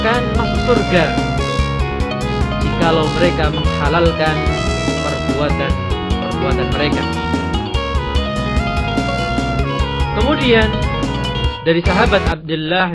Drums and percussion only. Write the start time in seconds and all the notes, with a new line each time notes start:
0.14 closed hi-hat
0.35 kick, snare, closed hi-hat
0.55 kick, closed hi-hat
0.76 snare, closed hi-hat
0.96 closed hi-hat
1.18 snare, closed hi-hat
1.38 kick, closed hi-hat
1.59 kick, closed hi-hat
1.79 kick, closed hi-hat
2.00 kick, closed hi-hat
2.21 closed hi-hat
2.41 kick, snare, closed hi-hat
2.61 kick, snare, closed hi-hat
2.82 snare, closed hi-hat
3.03 closed hi-hat
3.23 snare, closed hi-hat
3.44 kick, snare, closed hi-hat
3.64 kick, closed hi-hat
3.85 kick, closed hi-hat
4.06 kick, closed hi-hat
4.26 snare, closed hi-hat
4.46 kick, closed hi-hat
4.67 kick, snare, closed hi-hat
4.88 snare, closed hi-hat
5.08 closed hi-hat
5.29 snare, closed hi-hat
5.49 kick, snare, closed hi-hat
5.70 kick, closed hi-hat
5.90 kick, closed hi-hat
6.10 kick, closed hi-hat
6.31 closed hi-hat
6.51 kick, closed hi-hat
6.72 kick, closed hi-hat
6.92 snare, closed hi-hat
7.13 closed hi-hat
7.34 snare, closed hi-hat
7.54 kick, snare, closed hi-hat
7.74 kick, closed hi-hat
7.95 kick, closed hi-hat
8.15 kick, snare, closed hi-hat
8.36 snare, closed hi-hat
8.57 kick, snare, closed hi-hat
8.77 kick, closed hi-hat
8.97 snare, closed hi-hat
9.18 snare, closed hi-hat
9.38 snare, closed hi-hat
9.59 kick, closed hi-hat
9.79 kick, closed hi-hat
10.00 kick, closed hi-hat
10.21 kick, closed hi-hat
10.41 snare, closed hi-hat
10.62 kick, closed hi-hat
10.82 kick, closed hi-hat
11.03 snare, closed hi-hat
11.24 closed hi-hat
11.44 kick, crash
11.85 kick, crash
12.06 kick, snare, ride
12.26 kick, snare, ride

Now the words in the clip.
akan masuk surga jikalau mereka menghalalkan perbuatan perbuatan mereka. Kemudian dari sahabat Abdullah